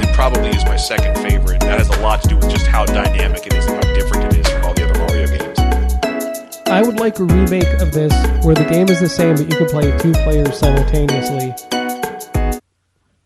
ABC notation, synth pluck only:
X:1
M:4/4
L:1/16
Q:"Swing 16ths" 1/4=95
K:C#m
V:1 name="Synth pluck"
d z2 f2 z d2 z2 d z4 z | c z2 d2 z B2 B3 z c z B z | c z2 f2 z e2 z2 e z4 z | c z2 f2 z e2 c3 z B z c z |
d z2 g2 z f2 z2 f z4 z |]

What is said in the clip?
It probably is my second favorite, and that has a lot to do with just how dynamic it is and how different it is from all the other Mario games. I would like a remake of this where the game is the same, but you can play two players simultaneously.